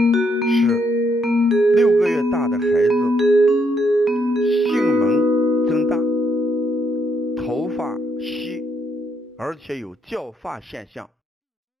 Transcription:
0.14 F#4
0.42 A#3
0.69 A#4
1.24 A#3
1.51 G#4
2.06 B3
2.62 G#4
2.90 B3
3.19 G#4
3.48 C#4
3.77 G#4
4.07 B3
4.36 G#4
4.66 B3 D#4
4.73 F#4
4.77 B4

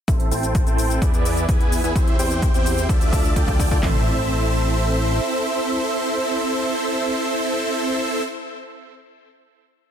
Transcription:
0.08 A1 C4 E4 A4 C5 E5, kick, closed hi-hat, shaker
0.20 closed hi-hat
0.31 A1 C4 E4 A4 C5 G5, open hi-hat, shaker
0.43 closed hi-hat, shaker
0.55 kick, closed hi-hat, shaker
0.67 A1 C4 E4 A4 C5 G5, closed hi-hat, shaker
0.78 open hi-hat, shaker
0.90 closed hi-hat, shaker
1.02 E2 B3 E4 G#4 B4 D5, kick, closed hi-hat, shaker
1.14 closed hi-hat, shaker
1.25 open hi-hat, shaker
1.37 closed hi-hat, shaker
1.49 E2 B3 E4 G#4 B4 G#5, kick, closed hi-hat, shaker
1.61 closed hi-hat
1.72 open hi-hat, shaker
1.84 E2 B3 E4 G#4 B4 G#5, closed hi-hat, shaker
1.95 E2 C4 E4 G4 C5 E5, kick, closed hi-hat, shaker
2.07 closed hi-hat
2.19 E2 C4 E4 G4 C5 G5, open hi-hat, shaker
2.31 closed hi-hat, shaker
2.42 kick, closed hi-hat, shaker
2.54 E2 C4 E4 G4 C5 G5, closed hi-hat, shaker
2.66 open hi-hat, shaker
2.78 closed hi-hat, shaker
2.89 D2 D4 F4 A4 D5 E5, kick, closed hi-hat, shaker
3.01 closed hi-hat, shaker
3.13 kick, open hi-hat, shaker
3.25 closed hi-hat, shaker
3.36 D2 D4 F4 A4 D5 G5, kick, closed hi-hat, shaker
3.48 kick, closed hi-hat
3.60 kick, open hi-hat, shaker
3.71 D2 D4 F4 A4 D5 G5, kick, closed hi-hat, shaker
3.83 A1 C4 E4 A4 C5 E5, kick, clap, floor tom

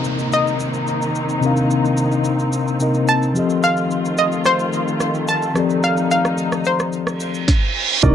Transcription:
Already playing: C3 D#3 A#3 C4 D#4 A#4 D#5 F5, downlifter
0.04 shaker
0.19 shaker
0.32 D#5, shaker
0.47 shaker
0.60 shaker
0.74 shaker
0.87 shaker
1.02 shaker
1.15 shaker
1.29 shaker
1.41 C3 C4 D4 A#4, shaker
1.46 F5
1.50 D#4
1.57 shaker
1.71 shaker
1.85 shaker
1.97 shaker
2.12 shaker
2.24 shaker
2.39 shaker
2.53 shaker
2.68 shaker
2.80 C3 C4 D#4 A#4 D#5, shaker
2.94 shaker
3.08 A5, shaker
3.22 shaker
3.34 D#3 F3 A3 C4 F4 G4 A4, shaker
3.39 D#5
3.50 shaker
3.63 F5, shaker
3.77 shaker
3.91 shaker
4.05 shaker
4.18 D#5, shaker
4.32 shaker
4.45 C5, cross-stick, shaker
4.59 shaker
4.73 shaker
4.88 shaker
5.00 cross-stick, shaker
5.14 shaker
5.28 A5, shaker
5.42 shaker
5.54 F3 C4 D#4 G4 A4, cross-stick, shaker
5.59 D5
5.70 shaker
5.83 F5, shaker
5.97 shaker
6.11 F5, shaker
6.25 cross-stick, shaker
6.38 shaker
6.52 cross-stick, shaker
6.65 C5, shaker
6.79 cross-stick, shaker
6.93 reverse cymbal, shaker
7.07 cross-stick, shaker
7.20 shaker
7.34 shaker
7.48 kick, snare
8.03 C2 C3 D#3 A#3 C4 D4 D#4 A#4 D5, kick, high agogo, shaker
8.10 D#4

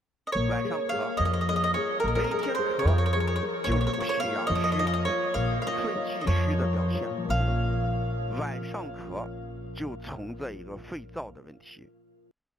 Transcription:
0.27 D#5
0.32 A#1 A#3 C#5
0.64 G#4 A#4 C#5
0.89 G#4 F5
0.93 A#4 C#5
1.17 F2 F3 D#5
1.25 D#5
1.33 D#5
1.41 D#5
1.49 G#4 A#4 C#5 D#5
1.56 D#5
1.64 D#5
1.74 G#4 A#4 C#5
1.78 C#5
2.00 A#1 A#3 A#4
2.08 A#4
2.15 A#4
2.24 A#4
2.31 G#4 A#4 C#5
2.39 A#4
2.43 A#4
2.55 G#4 C5 C#5
2.59 A#4
2.79 C#5
2.85 F2 F3 C#5
2.98 C#5
3.06 C#5
3.13 G#4 A#4 C#5
3.20 C#5
3.27 C#5
3.36 C#5
3.42 G#4 A#4 C#5
3.64 A#1 A#3 C#5
3.72 C#5
3.81 C#5
3.87 C#5
3.93 F4 C#5
3.97 A#4 C#5
4.09 C#5
4.20 F4 A#4 F5
4.25 C#5
4.47 F2 F3 D#5
4.55 D#5
4.64 D#5
4.72 D#5
4.79 F4 A#4 C#5 D#5
4.87 D#5
4.94 D#5
5.05 F4 A#4 C#5
5.34 A#1 A#3 F5
5.62 A#4 F5
5.66 F4 C#5 D#5
5.95 F4 A#4 C#5
6.21 D#5
6.26 F2 F3 C#5
6.61 F4 A#4 C#5
6.94 F4 A#4 C#5
7.10 A#2
7.17 F3
7.25 A#1 A#3
7.30 C#4 F5
7.40 F4
7.47 C#5

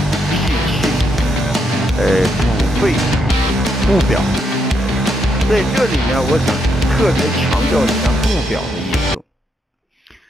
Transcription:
Already playing: G2 D3
0.12 G1 G2 D3, snare, open hi-hat
0.28 G1 G2 D3
0.48 G1 E2 B2 E3, kick, open hi-hat
0.65 G1 E2 B2
0.83 G1 E2 B2, snare, open hi-hat
1.01 E2 B2, kick
1.18 D2 E2 B2, kick, open hi-hat
1.36 E2 B2
1.54 E2 G2 B2, snare, open hi-hat
1.72 E2 B2
1.89 G1 E2 B2, kick, open hi-hat
2.07 G1 E2 B2
2.24 G1 E2 B2, snare, open hi-hat
2.41 G1 E2 B2, kick
2.59 G1 E2 B2, kick, open hi-hat
2.76 E2 B2
2.94 G1 E2 B2, snare
3.12 G1 E2 B2, floor tom
3.29 C2 C3 G3 C4, kick, open hi-hat
3.48 C2 C3 G3
3.65 C2 C3 G3, snare, open hi-hat
3.82 C3 G3, kick
4.00 G1 C3 G3, kick, open hi-hat
4.17 C3 G3
4.34 C3 G3, snare, open hi-hat
4.52 C3 G3
4.71 C2 C3 G3, kick, open hi-hat
4.89 C2 C3 G3
5.06 C2 C3 G3, snare, open hi-hat
5.23 C2 C3 G3, kick
5.41 C2 C3 G3, kick, open hi-hat
5.58 C3 G3
5.76 C2 C3 G3, snare, open hi-hat
5.94 F1 F2 C3 F3, kick
6.11 F1 F2 C3, open hi-hat
6.28 F1 F2 C3
6.47 F1 F2 C3, snare, open hi-hat
6.64 F2 C3, kick
6.82 C2 F2 C3, kick, open hi-hat
6.99 F2 C3
7.17 F2 C3, snare, open hi-hat
7.34 F2 C3
7.52 D2 D3 A3 D4, kick, open hi-hat
7.69 D2 D3 A3
7.88 D2 D3 A3, snare, open hi-hat
8.04 D2 D3 A3, kick
8.23 kick, crash
8.93 G1 G2 D3 G3 D4 D5, kick, crash
9.11 G2 D3

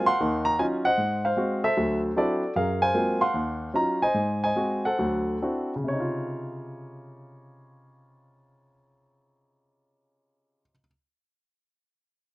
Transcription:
Already playing: G#4 A#4 C5
0.06 F5 F#5 C6
0.20 D#2 D#3
0.45 A#5
0.59 F#3 C#4 D#4 F4 G#5
0.85 C5 D#5 F#5
0.98 G#2
1.25 C5 F5
1.37 G#3 C4 F#4
1.64 A4 C5 E5
1.77 D2 F#3
2.16 F#3 C4 D4 E4 F#4 A4 D5
2.56 F#2 G#4 A#4 F5
2.82 C5 F5 G#5
2.94 F#3 G#3 A#3 C4 F4
3.21 F5 F#5 C6
3.34 D#2
3.74 F#3 C#4 D#4 F4 A#5
4.02 C5 D#5 G#5
4.14 G#2
4.44 C5 D#5 G#5
4.56 G#3 C4 F#4
4.85 A4 C5 F#5
4.99 D2 F#3
5.42 C4 D4 E4 F#4
5.76 C#3
5.84 C3
5.88 D#4 C#5
6.00 F4

